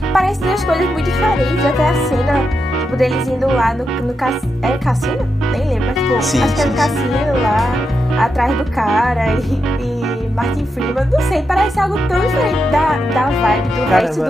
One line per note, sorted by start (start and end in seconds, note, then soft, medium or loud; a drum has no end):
0.00 0.14 F1 medium
0.00 0.12 D#4 medium
0.00 0.13 F#4 medium
0.04 0.13 A#4 medium
0.20 0.38 F#1 loud
0.41 0.56 A#1 medium
0.41 0.58 G#3 medium
0.41 0.51 C#4 medium
0.41 0.52 F#4 medium
0.41 0.58 G#4 medium
0.41 0.52 A#4 medium
0.58 0.91 C#2 loud
0.58 0.97 F#3 medium
0.58 0.96 A#3 medium
0.58 0.96 C#4 medium
0.58 0.97 F#4 loud
0.58 muted clean electric guitar stroke soft
0.79 0.89 C#4 medium
0.79 0.90 F#4 medium
0.79 0.90 A#4 medium
0.96 1.30 F1 medium
0.96 1.35 A#3 loud
0.96 1.33 C#4 medium
0.96 1.71 F#4 medium
0.96 1.35 A#4 loud
1.18 1.28 C#4 medium
1.18 1.29 F#4 medium
1.18 1.29 A#4 medium
1.33 1.69 A#1 loud
1.33 1.54 C#4 loud
1.33 1.54 C#5 loud
1.55 1.72 C#4 loud
1.55 1.66 C#4 medium
1.55 1.67 F#4 medium
1.55 1.68 A#4 medium
1.55 1.72 C#5 loud
1.72 1.92 B1 loud
1.72 2.12 B3 loud
1.72 2.35 D#4 medium
1.72 2.33 F#4 medium
1.72 2.12 B4 loud
1.94 2.10 G#1 medium
1.94 2.05 D#4 medium
1.94 2.05 F#4 medium
1.94 2.06 B4 medium
2.11 2.45 F#1 loud
2.11 2.32 G#3 medium
2.11 2.32 G#4 loud
2.11 muted clean electric guitar stroke soft
2.34 3.11 F#3 medium
2.34 3.08 A#3 medium
2.34 2.44 D#4 medium
2.34 3.08 D#4 medium
2.34 3.11 F#4 medium
2.34 2.44 F#4 loud
2.34 2.45 B4 medium
2.51 2.84 D#2 loud
2.73 2.82 D#4 medium
2.73 2.83 F#4 medium
2.73 2.83 A#4 loud
2.89 3.22 F1 loud
3.11 3.21 D#4 medium
3.11 3.21 F#4 loud
3.11 3.21 A#4 loud
3.28 3.46 F#1 loud
3.48 3.63 A#1 medium
3.48 3.59 C#4 medium
3.48 3.59 F#4 loud
3.48 3.60 A#4 medium
3.65 4.04 C#2 loud
3.65 muted clean electric guitar stroke medium
3.87 3.97 C#4 medium
3.87 3.98 F#4 medium
3.87 3.98 A#4 medium
4.04 4.37 A#1 loud
4.25 4.36 C#4 medium
4.25 4.36 F#4 medium
4.25 4.37 A#4 loud
4.43 4.76 A#1 loud
4.64 4.74 C#4 loud
4.64 4.74 F#4 medium
4.64 4.75 A#4 medium
4.82 5.00 B1 loud
5.02 5.17 A#1 loud
5.02 5.12 D#4 medium
5.02 5.13 F#4 medium
5.02 5.13 B4 medium
5.19 5.53 G#1 loud
5.19 muted clean electric guitar stroke soft
5.41 5.51 D#4 medium
5.41 5.52 F#4 medium
5.41 5.52 B4 loud
5.58 5.91 F#1 loud
5.80 5.90 C#4 medium
5.80 5.90 F#4 medium
5.80 5.91 A#4 loud
5.96 6.29 F1 loud
5.96 6.17 F#3 loud
5.96 6.17 F#4 loud
6.18 6.33 D#3 medium
6.18 6.28 C#4 medium
6.18 6.33 D#4 loud
6.18 6.29 F#4 loud
6.18 6.29 A#4 loud
6.34 6.68 F#1 loud
6.34 6.55 D#3 loud
6.34 7.08 F#3 medium
6.34 6.72 A#3 medium
6.34 6.55 D#4 loud
6.57 6.73 C#3 medium
6.57 6.66 C#4 medium
6.57 6.73 C#4 medium
6.57 6.67 F#4 medium
6.57 6.67 A#4 medium
6.73 7.06 G#1 medium
6.73 6.94 A#3 medium
6.73 muted clean electric guitar stroke soft
6.95 7.10 C#3 medium
6.95 7.05 C#4 medium
6.95 7.10 C#4 medium
6.95 7.05 F#4 medium
6.95 7.06 A#4 medium
7.11 7.31 A#1 loud
7.11 7.21 C#3 medium
7.11 7.71 F#3 medium
7.11 7.85 A#3 medium
7.11 7.21 C#4 loud
7.34 7.49 G#1 medium
7.34 7.50 D#3 medium
7.34 7.43 C#4 medium
7.34 7.50 D#4 loud
7.34 7.44 F#4 medium
7.34 7.44 A#4 loud
7.50 7.69 F#1 loud
7.50 7.72 F3 medium
7.50 7.72 F4 loud
7.72 7.87 A#1 medium
7.72 8.11 D#3 medium
7.72 8.45 F#3 medium
7.72 8.45 B3 medium
7.72 7.82 C#4 medium
7.72 8.11 D#4 medium
7.72 7.83 F#4 medium
7.72 7.83 A#4 loud
7.89 8.22 B1 loud
8.10 8.20 D#4 medium
8.10 8.21 F#4 medium
8.10 8.21 B4 medium
8.27 8.61 C#2 medium
8.27 muted clean electric guitar stroke soft
8.48 8.59 D#4 medium
8.48 8.59 F#4 medium
8.48 8.60 B4 loud
8.66 8.87 D#2 loud
8.87 9.02 F2 medium
8.87 8.97 D#4 medium
8.87 8.98 F#4 loud
8.87 8.98 A#4 loud
9.04 9.23 D#2 loud
9.26 9.40 F1 medium
9.26 9.36 D#4 medium
9.26 9.36 F#4 medium
9.26 9.37 A#4 medium
9.43 9.76 F#1 loud
9.63 9.74 C#4 medium
9.63 9.74 F#4 medium
9.63 9.75 A#4 medium
9.81 10.15 A#1 medium
9.81 muted clean electric guitar stroke soft
10.02 10.12 C#4 medium
10.02 10.13 F#4 medium
10.02 10.13 A#4 medium
10.20 10.38 G#1 medium
10.41 10.56 F#1 medium
10.41 10.51 C#4 medium
10.41 10.52 F#4 medium
10.41 10.52 A#4 medium
10.59 10.91 C#2 loud
10.80 10.89 C#4 medium
10.80 10.90 F#4 loud
10.80 10.90 A#4 loud
10.97 11.30 B1 loud
11.18 11.28 D#4 medium
11.18 11.28 F#4 medium
11.18 11.29 B4 medium
11.35 11.68 C#2 loud
11.35 muted clean electric guitar stroke soft
11.56 11.66 D#4 medium
11.56 11.67 F#4 medium
11.56 11.67 B4 loud
11.74 11.92 D#2 loud
11.95 12.10 B1 medium
11.95 12.05 D#4 medium
11.95 12.05 F#4 medium
11.95 12.06 A#4 medium
12.13 12.45 A#1 loud
12.13 12.33 F#3 medium
12.13 12.33 F#4 loud
12.33 12.51 D#3 loud
12.33 12.43 D#4 medium
12.33 12.51 D#4 loud
12.33 12.43 F#4 medium
12.33 12.44 A#4 loud
12.51 12.84 F#1 loud
12.51 12.72 D#3 loud
12.51 13.24 F#3 medium
12.51 12.89 A#3 medium
12.51 12.72 D#4 loud
12.71 12.89 C#3 medium
12.71 12.81 C#4 medium
12.71 12.89 C#4 medium
12.71 12.82 F#4 medium
12.71 12.82 A#4 medium
12.88 13.22 G#1 loud
12.88 13.11 A#3 loud
12.88 muted clean electric guitar stroke soft
13.10 13.27 C#3 medium
13.10 13.20 C#4 medium
13.10 13.27 C#4 medium
13.10 13.20 F#4 medium
13.10 13.21 A#4 medium
13.27 13.46 A#1 loud
13.27 13.64 F3 loud
13.27 14.01 A#3 medium
13.27 14.01 C#4 medium
13.27 13.64 F4 loud
13.48 13.63 G#1 medium
13.48 13.58 C#4 medium
13.48 13.59 F#4 loud
13.48 13.59 A#4 loud
13.65 13.83 A#1 loud
13.65 13.87 F3 loud
13.65 13.87 F4 loud
13.86 14.01 A#1 medium
13.86 14.01 D#3 loud
13.86 14.01 F#3 medium
13.86 14.01 B3 medium
13.86 13.96 C#4 medium
13.86 14.01 D#4 loud
13.86 13.97 F#4 medium
13.86 13.97 A#4 medium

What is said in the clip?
Parece duas coisas muito diferentes. E até a cena, tipo, deles indo lá no, no cas- é cassino? Nem lembro, mas tipo, Sim, acho que era um sim, sim. cassino lá, atrás do cara e, e Martin Freeman. Não sei, parece algo tão diferente da, da vibe do resto Caramba.